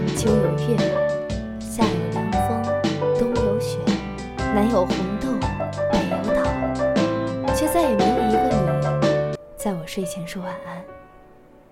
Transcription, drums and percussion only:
0.07 snare
0.17 floor tom
0.27 kick, closed hi-hat
0.58 closed hi-hat
0.78 snare, closed hi-hat
1.09 closed hi-hat
1.30 kick, closed hi-hat
1.61 closed hi-hat
1.81 snare, closed hi-hat
2.12 closed hi-hat
2.32 kick, closed hi-hat
2.64 closed hi-hat
2.84 snare, closed hi-hat
3.15 closed hi-hat
3.35 kick, closed hi-hat
3.67 closed hi-hat
3.87 snare, closed hi-hat
4.18 closed hi-hat
4.39 kick, closed hi-hat
4.70 closed hi-hat
4.90 snare, closed hi-hat
5.21 closed hi-hat
5.41 kick, closed hi-hat
5.73 closed hi-hat
5.93 snare, closed hi-hat
6.24 closed hi-hat
6.44 kick, closed hi-hat
6.75 closed hi-hat
6.96 snare, closed hi-hat
7.27 closed hi-hat
7.48 kick, closed hi-hat
7.79 closed hi-hat
7.99 snare, closed hi-hat
8.30 closed hi-hat
8.51 kick, closed hi-hat
8.82 closed hi-hat
9.02 snare, closed hi-hat

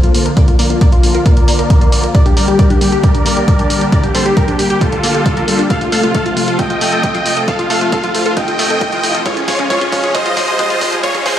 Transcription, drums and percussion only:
0.03 closed hi-hat
0.14 open hi-hat
0.26 closed hi-hat
0.37 kick, closed hi-hat
0.48 closed hi-hat
0.59 open hi-hat
0.70 closed hi-hat
0.81 kick, closed hi-hat
0.92 closed hi-hat
1.03 open hi-hat
1.15 closed hi-hat
1.26 kick, closed hi-hat
1.37 closed hi-hat
1.48 open hi-hat
1.59 closed hi-hat
1.70 kick, closed hi-hat
1.81 closed hi-hat
1.92 open hi-hat
2.04 closed hi-hat
2.15 kick, closed hi-hat
2.26 closed hi-hat
2.37 open hi-hat
2.48 closed hi-hat
2.59 kick, closed hi-hat
2.70 closed hi-hat
2.81 open hi-hat
2.92 closed hi-hat
3.03 kick, closed hi-hat
3.15 closed hi-hat
3.26 open hi-hat
3.37 closed hi-hat
3.48 kick, closed hi-hat
3.59 closed hi-hat
3.70 open hi-hat
3.81 closed hi-hat
3.92 kick, closed hi-hat
4.03 closed hi-hat
4.15 open hi-hat
4.26 closed hi-hat
4.37 kick, closed hi-hat
4.48 closed hi-hat
4.59 open hi-hat
4.70 closed hi-hat
4.81 kick, closed hi-hat
4.92 closed hi-hat
5.04 open hi-hat
5.15 closed hi-hat
5.26 kick, closed hi-hat
5.37 closed hi-hat
5.48 open hi-hat
5.59 closed hi-hat
5.70 kick, closed hi-hat
5.81 closed hi-hat
5.92 open hi-hat
6.03 closed hi-hat
6.15 kick, closed hi-hat
6.26 closed hi-hat
6.37 open hi-hat
6.48 closed hi-hat
6.59 kick, closed hi-hat
6.70 closed hi-hat
6.81 open hi-hat
6.92 closed hi-hat
7.03 kick, closed hi-hat
7.15 closed hi-hat
7.26 open hi-hat
7.37 closed hi-hat
7.48 kick, closed hi-hat
7.59 closed hi-hat
7.70 open hi-hat
7.81 closed hi-hat
7.92 kick, closed hi-hat
8.04 closed hi-hat
8.15 open hi-hat
8.26 closed hi-hat
8.37 kick, closed hi-hat
8.48 closed hi-hat
8.59 open hi-hat
8.70 closed hi-hat
8.81 kick, closed hi-hat
8.92 closed hi-hat
9.03 open hi-hat
9.15 closed hi-hat
9.26 kick, closed hi-hat
9.37 closed hi-hat
9.48 kick, open hi-hat
9.59 closed hi-hat
9.70 kick, closed hi-hat
9.81 closed hi-hat
9.92 kick, open hi-hat
10.03 closed hi-hat
10.15 kick, closed hi-hat
10.26 closed hi-hat
10.37 kick, open hi-hat
10.48 closed hi-hat
10.59 kick, closed hi-hat
10.70 closed hi-hat
10.81 kick, open hi-hat
10.92 closed hi-hat
11.03 kick, closed hi-hat
11.15 kick, closed hi-hat
11.26 kick, open hi-hat

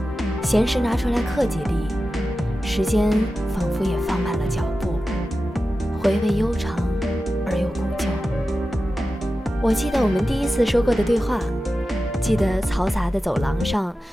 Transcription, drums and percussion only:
0.19 snare, closed hi-hat
0.43 kick, closed hi-hat, mid tom
0.68 closed hi-hat
0.92 kick, closed hi-hat
1.16 snare, closed hi-hat
1.41 closed hi-hat
1.65 kick, closed hi-hat
1.90 closed hi-hat
2.14 snare, closed hi-hat
2.39 kick, closed hi-hat, mid tom
2.63 closed hi-hat
2.87 kick, closed hi-hat
3.12 snare, closed hi-hat
3.36 closed hi-hat
3.60 closed hi-hat
3.85 closed hi-hat
4.09 snare, closed hi-hat
4.34 kick, closed hi-hat
4.46 mid tom
4.58 kick, closed hi-hat
4.82 kick, closed hi-hat
5.07 snare, closed hi-hat
5.31 closed hi-hat
5.56 kick, closed hi-hat
5.80 closed hi-hat
6.04 snare, closed hi-hat
6.29 kick, closed hi-hat, mid tom
6.53 closed hi-hat
6.78 kick, closed hi-hat
7.02 snare, closed hi-hat
7.26 closed hi-hat
7.51 closed hi-hat
7.75 closed hi-hat
7.99 snare, closed hi-hat
8.24 kick, closed hi-hat, mid tom
8.48 closed hi-hat
8.73 kick, closed hi-hat
8.97 snare, closed hi-hat
9.21 closed hi-hat
9.46 kick, closed hi-hat
9.70 closed hi-hat
9.94 snare, closed hi-hat
10.19 kick, closed hi-hat, mid tom
10.43 closed hi-hat
10.68 kick, closed hi-hat
10.92 snare, closed hi-hat
11.16 closed hi-hat
11.41 closed hi-hat
11.65 closed hi-hat
11.89 snare, closed hi-hat
12.14 kick, closed hi-hat
12.26 mid tom
12.38 kick, closed hi-hat
12.63 kick, closed hi-hat
12.87 kick, snare
13.36 kick, closed hi-hat
13.60 closed hi-hat

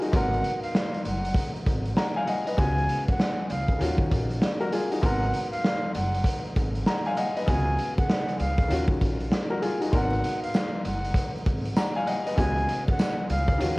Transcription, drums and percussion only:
0.02 closed hi-hat
0.13 kick, closed hi-hat
0.33 closed hi-hat
0.44 closed hi-hat
0.63 closed hi-hat
0.75 snare
0.94 closed hi-hat
1.05 closed hi-hat
1.25 closed hi-hat
1.35 kick, closed hi-hat
1.56 closed hi-hat
1.67 kick, closed hi-hat
1.85 closed hi-hat
1.97 snare
2.28 closed hi-hat
2.47 closed hi-hat
2.58 kick, closed hi-hat
2.78 closed hi-hat
2.89 closed hi-hat
3.08 kick, closed hi-hat
3.20 snare
3.50 closed hi-hat
3.68 kick, closed hi-hat
3.81 closed hi-hat
3.98 kick, closed hi-hat
4.11 kick, closed hi-hat
4.30 closed hi-hat
4.42 snare
4.60 closed hi-hat
4.72 closed hi-hat
4.92 closed hi-hat
5.03 kick, closed hi-hat
5.23 closed hi-hat
5.34 closed hi-hat
5.53 closed hi-hat
5.64 snare
5.95 closed hi-hat
6.14 closed hi-hat
6.24 kick, closed hi-hat
6.45 closed hi-hat
6.56 kick, closed hi-hat
6.75 closed hi-hat
6.86 snare
7.05 closed hi-hat
7.17 closed hi-hat
7.37 closed hi-hat
7.48 kick, closed hi-hat
7.79 closed hi-hat
7.98 kick, closed hi-hat
8.10 snare
8.29 closed hi-hat
8.39 closed hi-hat
8.58 kick, closed hi-hat
8.70 closed hi-hat
8.88 kick, closed hi-hat
9.01 kick, closed hi-hat
9.20 closed hi-hat
9.32 snare
9.62 closed hi-hat
9.82 closed hi-hat
9.93 kick, closed hi-hat
10.13 closed hi-hat
10.24 closed hi-hat
10.43 closed hi-hat
10.54 snare, tambourine
10.85 closed hi-hat
11.04 closed hi-hat
11.14 kick, closed hi-hat
11.35 closed hi-hat
11.46 kick, closed hi-hat
11.65 closed hi-hat
11.76 snare, tambourine
11.95 closed hi-hat
12.07 closed hi-hat
12.27 closed hi-hat
12.38 kick, closed hi-hat
12.58 closed hi-hat
12.69 closed hi-hat
12.88 kick, closed hi-hat
12.99 snare, tambourine
13.30 closed hi-hat
13.48 kick, closed hi-hat
13.60 closed hi-hat

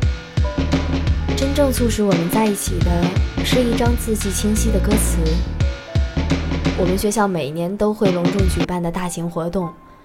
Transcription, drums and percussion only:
0.02 kick, ride
0.37 kick, ride
0.58 snare
0.72 snare, ride
0.93 snare
1.07 kick, ride
1.29 snare
1.42 ride
1.77 ride
2.11 snare, ride
2.33 snare
2.46 ride
2.66 ride
2.81 kick, ride
3.03 snare
3.16 kick, ride
3.38 snare
3.51 snare, ride
3.72 snare
3.86 kick, ride
4.21 ride
4.56 ride
4.91 snare, ride
5.26 open hi-hat
5.60 kick, ride
5.95 kick, ride
6.17 snare
6.30 snare, ride
6.51 snare
6.65 snare, ride
6.86 snare
8.05 snare
8.25 snare
8.39 kick, ride
8.60 snare

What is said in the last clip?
真正促使我们在一起的。是一张字迹清晰的歌词。我们学校每年都会隆重举办的大型活动，